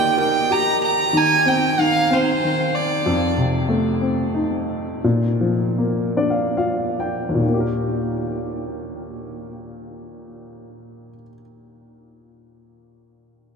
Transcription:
0, 0, Header, 1, 3, 480
1, 0, Start_track
1, 0, Key_signature, -3, "major"
1, 0, Tempo, 639659
1, 849, Time_signature, 3, 2, 24, 8
1, 2767, Tempo, 674916
1, 3727, Tempo, 734394
1, 4207, Tempo, 794702
1, 4687, Tempo, 869565
1, 5167, Tempo, 909091
1, 8398, End_track
2, 0, Start_track
2, 0, Title_t, "Violin"
2, 0, Program_c, 0, 40
2, 0, Note_on_c, 0, 79, 86
2, 138, Note_off_c, 0, 79, 0
2, 150, Note_on_c, 0, 79, 74
2, 392, Note_on_c, 0, 82, 82
2, 403, Note_off_c, 0, 79, 0
2, 621, Note_off_c, 0, 82, 0
2, 631, Note_on_c, 0, 82, 76
2, 882, Note_on_c, 0, 80, 92
2, 893, Note_off_c, 0, 82, 0
2, 1111, Note_on_c, 0, 79, 77
2, 1122, Note_off_c, 0, 80, 0
2, 1353, Note_on_c, 0, 77, 80
2, 1365, Note_off_c, 0, 79, 0
2, 1600, Note_on_c, 0, 72, 68
2, 1612, Note_off_c, 0, 77, 0
2, 2061, Note_on_c, 0, 74, 57
2, 2072, Note_off_c, 0, 72, 0
2, 2532, Note_off_c, 0, 74, 0
2, 8398, End_track
3, 0, Start_track
3, 0, Title_t, "Upright piano"
3, 0, Program_c, 1, 0
3, 0, Control_c, 1, 64, 127
3, 0, Note_on_c, 1, 51, 57
3, 0, Note_on_c, 1, 58, 45
3, 0, Note_on_c, 1, 67, 46
3, 132, Note_on_c, 1, 70, 47
3, 363, Note_off_c, 1, 67, 0
3, 374, Note_on_c, 1, 67, 48
3, 580, Note_off_c, 1, 58, 0
3, 822, Note_off_c, 1, 51, 0
3, 830, Note_off_c, 1, 70, 0
3, 838, Note_off_c, 1, 67, 0
3, 848, Note_on_c, 1, 51, 56
3, 858, Control_c, 1, 64, 0
3, 987, Control_c, 1, 64, 127
3, 1092, Note_on_c, 1, 60, 44
3, 1328, Note_off_c, 1, 51, 0
3, 1339, Note_on_c, 1, 51, 43
3, 1568, Note_off_c, 1, 60, 0
3, 1580, Note_on_c, 1, 60, 41
3, 1818, Note_off_c, 1, 51, 0
3, 1829, Note_on_c, 1, 51, 46
3, 2270, Note_off_c, 1, 60, 0
3, 2282, Note_off_c, 1, 51, 0
3, 2294, Control_c, 1, 64, 0
3, 2295, Note_on_c, 1, 41, 52
3, 2416, Control_c, 1, 64, 127
3, 2530, Note_on_c, 1, 48, 48
3, 2766, Note_on_c, 1, 57, 46
3, 2999, Note_on_c, 1, 60, 37
3, 3234, Note_on_c, 1, 63, 40
3, 3452, Note_off_c, 1, 48, 0
3, 3697, Note_off_c, 1, 57, 0
3, 3702, Note_off_c, 1, 41, 0
3, 3704, Note_off_c, 1, 60, 0
3, 3711, Note_off_c, 1, 63, 0
3, 3730, Note_on_c, 1, 46, 50
3, 3736, Control_c, 1, 64, 0
3, 3832, Control_c, 1, 64, 127
3, 3970, Note_on_c, 1, 53, 41
3, 4213, Note_on_c, 1, 58, 45
3, 4447, Note_on_c, 1, 62, 37
3, 4449, Note_on_c, 1, 74, 46
3, 4520, Note_off_c, 1, 74, 0
3, 4527, Note_on_c, 1, 77, 41
3, 4678, Note_off_c, 1, 77, 0
3, 4690, Note_on_c, 1, 65, 39
3, 4690, Note_on_c, 1, 77, 46
3, 4902, Note_off_c, 1, 53, 0
3, 4907, Note_off_c, 1, 77, 0
3, 4925, Note_on_c, 1, 79, 47
3, 5087, Note_on_c, 1, 39, 37
3, 5111, Note_off_c, 1, 46, 0
3, 5119, Note_on_c, 1, 46, 37
3, 5148, Note_off_c, 1, 58, 0
3, 5148, Note_off_c, 1, 62, 0
3, 5152, Note_off_c, 1, 79, 0
3, 5154, Note_off_c, 1, 65, 0
3, 5158, Note_on_c, 1, 51, 33
3, 5173, Control_c, 1, 64, 0
3, 5189, Note_on_c, 1, 58, 36
3, 5222, Note_on_c, 1, 67, 38
3, 5255, Note_on_c, 1, 70, 40
3, 5275, Control_c, 1, 64, 127
3, 7097, Note_off_c, 1, 39, 0
3, 7128, Note_off_c, 1, 46, 0
3, 7165, Note_off_c, 1, 51, 0
3, 7196, Note_off_c, 1, 58, 0
3, 7229, Note_off_c, 1, 67, 0
3, 7262, Note_off_c, 1, 70, 0
3, 8398, End_track
0, 0, End_of_file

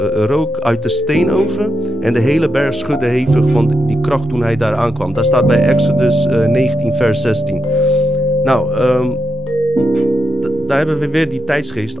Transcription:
0, 0, Header, 1, 3, 480
1, 0, Start_track
1, 0, Tempo, 1075269
1, 504, Time_signature, 4, 2, 24, 8
1, 5357, End_track
2, 0, Start_track
2, 0, Title_t, "Vibraphone"
2, 0, Program_c, 0, 11
2, 0, Note_on_c, 0, 72, 67
2, 375, Note_on_c, 0, 69, 52
2, 389, Note_off_c, 0, 72, 0
2, 1304, Note_off_c, 0, 69, 0
2, 2300, Note_on_c, 0, 72, 64
2, 2443, Note_off_c, 0, 72, 0
2, 2450, Note_on_c, 0, 74, 74
2, 3410, Note_on_c, 0, 72, 65
2, 3430, Note_off_c, 0, 74, 0
2, 4226, Note_on_c, 0, 70, 51
2, 4235, Note_off_c, 0, 72, 0
2, 5152, Note_off_c, 0, 70, 0
2, 5357, End_track
3, 0, Start_track
3, 0, Title_t, "Upright piano"
3, 0, Program_c, 1, 0
3, 0, Control_c, 1, 64, 127
3, 0, Note_on_c, 1, 46, 43
3, 0, Note_on_c, 1, 53, 39
3, 0, Note_on_c, 1, 60, 41
3, 0, Note_on_c, 1, 62, 39
3, 0, Note_on_c, 1, 69, 46
3, 505, Note_off_c, 1, 60, 0
3, 506, Note_off_c, 1, 69, 0
3, 506, Note_on_c, 1, 45, 37
3, 507, Note_off_c, 1, 46, 0
3, 509, Note_off_c, 1, 53, 0
3, 510, Note_off_c, 1, 62, 0
3, 510, Control_c, 1, 64, 0
3, 510, Note_on_c, 1, 55, 36
3, 510, Note_on_c, 1, 63, 36
3, 512, Note_on_c, 1, 60, 36
3, 513, Note_on_c, 1, 69, 42
3, 597, Control_c, 1, 64, 127
3, 988, Note_on_c, 1, 72, 36
3, 1147, Note_on_c, 1, 75, 35
3, 1297, Note_off_c, 1, 72, 0
3, 1306, Note_on_c, 1, 77, 36
3, 1397, Note_off_c, 1, 75, 0
3, 1454, Note_off_c, 1, 60, 0
3, 1458, Note_on_c, 1, 38, 35
3, 1460, Note_on_c, 1, 50, 30
3, 1461, Note_on_c, 1, 60, 32
3, 1463, Note_off_c, 1, 45, 0
3, 1465, Note_off_c, 1, 55, 0
3, 1465, Note_off_c, 1, 63, 0
3, 1465, Note_on_c, 1, 64, 32
3, 1466, Note_off_c, 1, 69, 0
3, 1467, Note_on_c, 1, 66, 38
3, 1469, Control_c, 1, 64, 0
3, 1539, Control_c, 1, 64, 127
3, 1557, Note_off_c, 1, 77, 0
3, 2415, Note_off_c, 1, 50, 0
3, 2417, Note_on_c, 1, 43, 38
3, 2422, Note_on_c, 1, 50, 36
3, 2423, Note_off_c, 1, 60, 0
3, 2424, Note_off_c, 1, 38, 0
3, 2426, Note_on_c, 1, 58, 36
3, 2427, Note_off_c, 1, 64, 0
3, 2428, Note_off_c, 1, 66, 0
3, 2430, Note_on_c, 1, 60, 35
3, 2431, Control_c, 1, 64, 0
3, 2436, Note_on_c, 1, 65, 35
3, 2438, Note_on_c, 1, 70, 41
3, 2515, Control_c, 1, 64, 127
3, 4346, Note_off_c, 1, 43, 0
3, 4349, Note_off_c, 1, 50, 0
3, 4351, Note_off_c, 1, 58, 0
3, 4353, Note_off_c, 1, 60, 0
3, 4353, Note_off_c, 1, 70, 0
3, 4354, Note_on_c, 1, 48, 38
3, 4355, Control_c, 1, 64, 0
3, 4356, Note_off_c, 1, 65, 0
3, 4358, Note_on_c, 1, 55, 34
3, 4360, Note_on_c, 1, 70, 42
3, 4361, Note_on_c, 1, 62, 36
3, 4363, Note_on_c, 1, 64, 34
3, 4432, Control_c, 1, 64, 127
3, 5357, Note_off_c, 1, 48, 0
3, 5357, Note_off_c, 1, 55, 0
3, 5357, Note_off_c, 1, 62, 0
3, 5357, Note_off_c, 1, 64, 0
3, 5357, Note_off_c, 1, 70, 0
3, 5357, End_track
0, 0, End_of_file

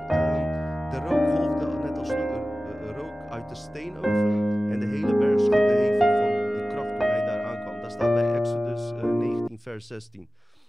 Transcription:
0, 0, Header, 1, 2, 480
1, 0, Start_track
1, 0, Tempo, 985222
1, 56, Time_signature, 4, 2, 24, 8
1, 3415, Tempo, 1010101
1, 4588, End_track
2, 0, Start_track
2, 0, Title_t, "Grand piano"
2, 0, Program_c, 0, 0
2, 0, Control_c, 0, 64, 127
2, 0, Note_on_c, 0, 77, 81
2, 0, Note_on_c, 0, 79, 77
2, 48, Note_on_c, 0, 75, 76
2, 56, Note_on_c, 0, 39, 64
2, 63, Control_c, 0, 64, 0
2, 65, Note_off_c, 0, 79, 0
2, 69, Note_off_c, 0, 77, 0
2, 150, Control_c, 0, 64, 127
2, 539, Note_on_c, 0, 60, 45
2, 539, Note_on_c, 0, 74, 76
2, 541, Note_on_c, 0, 62, 44
2, 543, Note_on_c, 0, 63, 49
2, 553, Note_off_c, 0, 75, 0
2, 1021, Note_on_c, 0, 72, 68
2, 1040, Note_off_c, 0, 74, 0
2, 1716, Note_off_c, 0, 72, 0
2, 1955, Note_off_c, 0, 60, 0
2, 1956, Note_off_c, 0, 62, 0
2, 1957, Note_off_c, 0, 39, 0
2, 1957, Note_off_c, 0, 63, 0
2, 1966, Note_on_c, 0, 72, 81
2, 1978, Note_on_c, 0, 44, 61
2, 1983, Control_c, 0, 64, 0
2, 2079, Control_c, 0, 64, 127
2, 2451, Note_on_c, 0, 58, 50
2, 2452, Note_on_c, 0, 60, 43
2, 2454, Note_on_c, 0, 68, 57
2, 2669, Note_off_c, 0, 72, 0
2, 2691, Note_on_c, 0, 75, 93
2, 2916, Note_off_c, 0, 75, 0
2, 2927, Note_on_c, 0, 77, 91
2, 3394, Note_off_c, 0, 77, 0
2, 3413, Note_on_c, 0, 75, 87
2, 3874, Note_off_c, 0, 58, 0
2, 3874, Note_off_c, 0, 75, 0
2, 3875, Note_off_c, 0, 60, 0
2, 3876, Note_off_c, 0, 44, 0
2, 3876, Note_off_c, 0, 68, 0
2, 3889, Note_on_c, 0, 46, 63
2, 3890, Note_on_c, 0, 74, 81
2, 3902, Control_c, 0, 64, 0
2, 3980, Control_c, 0, 64, 127
2, 4373, Note_on_c, 0, 58, 46
2, 4374, Note_on_c, 0, 62, 39
2, 4375, Note_on_c, 0, 65, 50
2, 4588, Note_off_c, 0, 46, 0
2, 4588, Note_off_c, 0, 58, 0
2, 4588, Note_off_c, 0, 62, 0
2, 4588, Note_off_c, 0, 65, 0
2, 4588, Note_off_c, 0, 74, 0
2, 4588, End_track
0, 0, End_of_file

